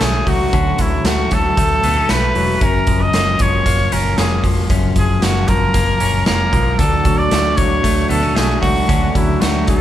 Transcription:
Already playing: clean electric guitar D3 F#3 C#4
0.01 fingered electric bass B1, clean electric guitar A3, trumpet G#4, snare, closed hi-hat
0.26 fingered electric bass C#2, clean electric guitar F#3, trumpet F#4, kick, open hi-hat
0.53 fingered electric bass D2, clean electric guitar D3 C#4, kick, closed hi-hat
0.78 fingered electric bass D2, clean electric guitar F#3, trumpet E4, kick, closed hi-hat
1.04 fingered electric bass D2, clean electric guitar A3, trumpet F#4, snare, closed hi-hat
1.31 fingered electric bass D2, clean electric guitar F#3, trumpet A4, kick, closed hi-hat
1.57 fingered electric bass D2, clean electric guitar A3, kick, closed hi-hat
1.83 fingered electric bass D2, clean electric guitar B3, closed hi-hat
1.97 clean electric guitar C#4
2.09 fingered electric bass B1, clean electric guitar A3, trumpet B4, snare, closed hi-hat
2.35 fingered electric bass E1, clean electric guitar F#3, open hi-hat
2.61 fingered electric bass F#1, clean electric guitar F#2 C#4, trumpet A#4, kick, closed hi-hat
2.87 fingered electric bass F#1, clean electric guitar F3, kick, closed hi-hat
3.02 trumpet D#5
3.13 fingered electric bass F#1, clean electric guitar A#3, snare, closed hi-hat
3.39 fingered electric bass F#1, clean electric guitar F3, trumpet C#5, kick, closed hi-hat
3.66 fingered electric bass F#1, clean electric guitar A#3, kick, closed hi-hat
3.92 fingered electric bass F#1, clean electric guitar C#4, trumpet A#4, closed hi-hat
4.17 fingered electric bass F1, clean electric guitar A#3, trumpet G#4, snare, closed hi-hat
4.44 fingered electric bass F1, clean electric guitar F3, kick, open hi-hat
4.70 fingered electric bass F#1, clean electric guitar F#2 C#4, kick, closed hi-hat
4.96 fingered electric bass F#1, clean electric guitar F3, trumpet G#4, kick, closed hi-hat
5.22 fingered electric bass F#1, clean electric guitar A#3, trumpet F#4, snare, closed hi-hat
5.48 fingered electric bass F#1, clean electric guitar F3, trumpet A#4, kick, closed hi-hat
5.74 fingered electric bass F#1, clean electric guitar A#3, kick, closed hi-hat
6.00 fingered electric bass F#1, clean electric guitar C#4, closed hi-hat
6.26 fingered electric bass F1, clean electric guitar A#3, trumpet A#4, snare, closed hi-hat
6.53 fingered electric bass B1, clean electric guitar F3, kick, closed hi-hat
6.78 fingered electric bass D2, clean electric guitar D3, transistor combo organ A3 D4 F#4, trumpet A4, kick, closed hi-hat
7.05 fingered electric bass D2, clean electric guitar F#3, kick, closed hi-hat
7.18 trumpet D5
7.31 fingered electric bass D2, clean electric guitar A3, snare, closed hi-hat
7.57 fingered electric bass D2, clean electric guitar F#3, trumpet C#5, kick, closed hi-hat
7.83 fingered electric bass D2, clean electric guitar A3, kick, closed hi-hat
8.09 fingered electric bass D2, clean electric guitar B3, trumpet A4, closed hi-hat
8.23 clean electric guitar C#4
8.35 fingered electric bass B1, clean electric guitar A3, trumpet G#4, snare, closed hi-hat
8.61 fingered electric bass C#2, clean electric guitar F#3, trumpet F#4, kick, open hi-hat
8.88 fingered electric bass D2, clean electric guitar D3 C#4, kick, closed hi-hat
9.15 fingered electric bass D2, clean electric guitar F#3, trumpet E4, kick, closed hi-hat
9.40 fingered electric bass D2, clean electric guitar A3, trumpet F#4, snare, closed hi-hat
9.67 fingered electric bass D2, clean electric guitar F#3, trumpet A4, kick, closed hi-hat

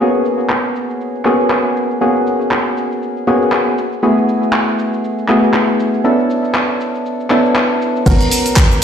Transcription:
0.00 synth stab A#3 B3 C#4 F#4 G#4, cabasa
0.14 cabasa
0.25 cabasa
0.40 cabasa
0.50 clap, cabasa
0.65 cabasa
0.76 cabasa
0.90 cabasa
1.01 cabasa
1.15 cabasa
1.25 synth stab A#3 B3 C#4 F#4 G#4, clap, cabasa
1.40 cabasa
1.50 clap, cabasa
1.66 cabasa
1.76 cabasa
1.91 cabasa
2.01 synth stab A#3 B3 C#4 F#4 G#4, cabasa
2.16 cabasa
2.27 cabasa
2.41 cabasa
2.51 clap, cabasa
2.66 cabasa
2.77 cabasa
2.92 cabasa
3.02 cabasa
3.17 cabasa
3.27 synth stab A#3 B3 C#4 F#4 G#4, cabasa
3.42 cabasa
3.52 clap, cabasa
3.67 cabasa
3.78 cabasa
3.92 cabasa
4.03 synth stab A3 B3 E4 F#4 G#4, cabasa
4.18 cabasa
4.29 cabasa
4.43 cabasa
4.53 clap, cabasa
4.68 cabasa
4.79 cabasa
4.93 cabasa
5.04 cabasa
5.19 cabasa
5.29 synth stab A3 B3 E4 F#4 G#4, clap, cabasa
5.44 cabasa
5.54 clap, cabasa
5.69 cabasa
5.80 cabasa
5.94 cabasa
6.04 synth stab B3 C#4 D4 E4 A4, cabasa
6.19 cabasa
6.30 cabasa
6.45 cabasa
6.55 clap, cabasa
6.70 cabasa
6.81 cabasa
6.95 cabasa
7.06 cabasa
7.20 cabasa
7.30 synth stab B3 C#4 D4 E4 A4, clap, cabasa
7.46 cabasa
7.56 clap, cabasa
7.71 cabasa
7.82 cabasa
7.96 cabasa
8.06 sub bass G#1, synth stab B3 C#4 F#4 A#4, kick, closed hi-hat, crash, cabasa
8.21 closed hi-hat, cabasa
8.31 open hi-hat, cabasa
8.46 closed hi-hat, cabasa
8.56 kick, clap, closed hi-hat, cabasa
8.72 cabasa

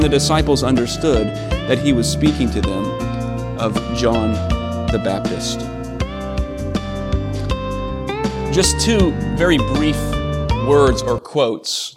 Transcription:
Already playing: tonewheel organ D3 G3, clean electric guitar D5
0.00 upright bass D2, steel-string acoustic guitar D3 F3 D4 E4 A4, tonewheel organ F3 E4, kick, shaker
0.23 shaker
0.37 steel-string acoustic guitar D4 E4 A4, kick, shaker
0.60 upright bass G1, shaker
0.75 steel-string acoustic guitar D3 F3 D4 E4 A4, clean electric guitar E5, snare, shaker
0.97 shaker
1.12 upright bass A1, steel-string acoustic guitar D4 E4 A4, clean electric guitar E5, kick, shaker
1.34 snare, shaker
1.51 steel-string acoustic guitar F3 D4 E4 A4, clean electric guitar D5, kick, shaker
1.73 shaker
1.89 upright bass D2
2.10 shaker
2.25 steel-string acoustic guitar D3 F3 D4 E4 A4, snare, shaker
2.47 shaker
2.63 upright bass A#1, tonewheel organ C3 A#3 F4, steel-string acoustic guitar C4 F4 A#4, clean electric guitar C5, kick, shaker
2.84 shaker
2.99 upright bass A#1, steel-string acoustic guitar A#3 C4 F4 A#4, shaker
3.21 shaker
3.37 steel-string acoustic guitar C4 F4 A#4, shaker
3.59 upright bass C2, shaker
3.75 steel-string acoustic guitar A#3 C4 F4 A#4, clean electric guitar D5, snare, shaker
3.96 shaker
4.12 upright bass F2, steel-string acoustic guitar C4 F4 A#4, clean electric guitar E5, shaker
4.33 snare, shaker
4.49 steel-string acoustic guitar A#3 C4 F4 A#4, clean electric guitar D5, kick, shaker
4.72 shaker
4.88 upright bass A#1, clean electric guitar E5, kick, shaker
5.09 shaker
5.25 steel-string acoustic guitar A#3 C4 F4 A#4, snare, shaker
5.46 shaker
5.62 steel-string acoustic guitar C4 F4 A#4, shaker
5.84 shaker
5.99 upright bass C2, steel-string acoustic guitar C3 G3 C4 D4 G4, tonewheel organ D3 G3 C4 G4, clean electric guitar D5, kick, shaker
6.21 shaker
6.37 steel-string acoustic guitar C4 D4 G4, kick, shaker
6.58 upright bass F1, shaker
6.75 steel-string acoustic guitar C3 G3 C4 D4 G4, clean electric guitar D5, snare, shaker
6.96 shaker
7.12 upright bass G1, steel-string acoustic guitar C4 D4 G4, kick
7.33 snare, shaker
7.50 steel-string acoustic guitar G3 C4 D4 G4, clean electric guitar C5, kick, shaker
7.71 shaker
7.88 upright bass C2
8.07 clean electric guitar A4, shaker
8.24 steel-string acoustic guitar C3 G3 C4 D4 G4, snare, shaker
8.45 shaker
8.62 upright bass D2, steel-string acoustic guitar C4 D4 G4, clean electric guitar A#4, shaker
8.83 shaker
8.99 upright bass G1, steel-string acoustic guitar G2 D3 G3 A#3 D4, tonewheel organ G3 A#3, kick, shaker
9.20 shaker
9.36 steel-string acoustic guitar G3 A#3 D4 A4, shaker
9.58 upright bass G1, clean electric guitar C5, shaker
9.74 steel-string acoustic guitar G2 D3 G3 A#3 D4 A4, clean electric guitar D5, snare, shaker
9.96 shaker
10.13 upright bass D2, steel-string acoustic guitar G3 A#3 D4 A4, clean electric guitar D5, shaker
10.33 shaker
10.48 upright bass A1, tonewheel organ C3 E3 E4, steel-string acoustic guitar A3 C4 E4 A4, clean electric guitar C5, kick, shaker
10.72 shaker
10.87 upright bass A1, kick
11.08 shaker

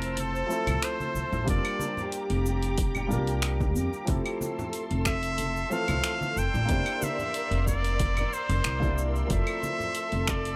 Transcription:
Already playing: upright bass F1, grand piano E3 F3 C4 E4 A5, muted trumpet A#4, string machine C5 A5 E6
0.02 open hi-hat, shaker
0.17 muted trumpet A4, open hi-hat, high conga, shaker
0.35 shaker
0.47 grand piano F3 A3 C4, shaker
0.52 grand piano E4 A4
0.67 upright bass C2, open hi-hat, low conga, claves, shaker
0.82 muted trumpet C5, finger snap, open hi-hat, shaker
1.00 high conga, shaker
1.15 upright bass C2, shaker
1.32 upright bass A1, low conga, shaker
1.44 upright bass F1, grand piano G3 A#3 D4, string machine G4 A#5 D6, kick, open hi-hat
1.49 grand piano F4 A#4, muted trumpet D5, shaker
1.65 open hi-hat, claves
1.80 high bongo, high conga, shaker
1.97 low conga, shaker
2.12 open hi-hat, shaker
2.30 upright bass F1, open hi-hat
2.45 high bongo, shaker
2.63 open hi-hat, shaker
2.78 kick, open hi-hat, high conga, shaker
2.95 low conga, claves, shaker
3.07 upright bass C2, grand piano G3 A#3 D4
3.11 grand piano F4 A#4, shaker
3.27 open hi-hat, shaker
3.42 finger snap, open hi-hat, shaker
3.60 kick, high bongo, high conga, shaker
3.76 upright bass F2, shaker
3.93 shaker
4.05 upright bass F1, grand piano F3 A3 C4, string machine A4 C6 E6, kick, open hi-hat, shaker
4.09 grand piano E4 A4
4.26 open hi-hat, claves
4.41 high bongo, high conga, shaker
4.59 low conga, shaker
4.73 open hi-hat, shaker
4.91 upright bass F1, open hi-hat
5.05 muted trumpet E5, finger snap, kick, high bongo, shaker
5.23 open hi-hat, shaker
5.38 open hi-hat, high conga, shaker
5.56 shaker
5.70 grand piano E3 F3 A3 C4 A4, muted trumpet F5, shaker
5.88 upright bass C2, open hi-hat, low conga, claves, shaker
6.04 finger snap, open hi-hat, shaker
6.21 high conga, shaker
6.35 upright bass F1, string machine A#4 D5, muted trumpet G5, shaker
6.54 upright bass A1, low conga, shaker
6.66 upright bass F1, grand piano A#3 D4 E4, kick, open hi-hat
6.70 grand piano G4 C5, shaker
6.86 open hi-hat, claves
7.01 muted trumpet E5, high bongo, high conga, shaker
7.19 low conga, shaker
7.34 open hi-hat, shaker
7.51 upright bass F1, open hi-hat
7.67 muted trumpet D5, kick, high bongo, shaker
7.84 open hi-hat, shaker
7.99 kick, open hi-hat, high conga, shaker
8.17 open hi-hat, low conga, claves, shaker
8.33 muted trumpet C5, shaker
8.49 upright bass F1, open hi-hat, shaker
8.64 upright bass C2, finger snap, open hi-hat, shaker
8.80 grand piano A#3 D4 E4 G4 D5, kick, high bongo, high conga, shaker
8.98 shaker
9.16 shaker
9.27 upright bass F1, grand piano F3 A3 C4, string machine A4, kick, open hi-hat
9.31 grand piano E4 A4, muted trumpet E5, shaker
9.47 open hi-hat, claves
9.62 high bongo, high conga, shaker
9.80 low conga, shaker
9.95 open hi-hat, shaker
10.12 upright bass F1, open hi-hat
10.27 muted trumpet D5, finger snap, kick, high bongo, shaker
10.45 open hi-hat, shaker

